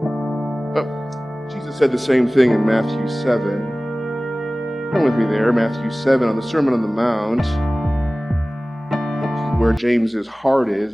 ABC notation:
X:1
M:4/4
L:1/16
Q:1/4=98
K:Dm
V:1 name="Grand piano"
[D,A,Fd]16 | [D,B,Gd]16 | [D,B,Gd]16 | [D,A,Fd]6- [D,A,Fd] z3 [D,A,Fd]2 [D,A,Fd]4 |]
V:2 name="Brass ensemble"
[F,A,Ae]16 | [G,B,DB]16- | [G,B,DB]16 | z16 |]
V:3 name="808-style bass" clef=bass
z16 | z16 | z16 | D,,3 C,,2 z D,, z6 z C,,2 |]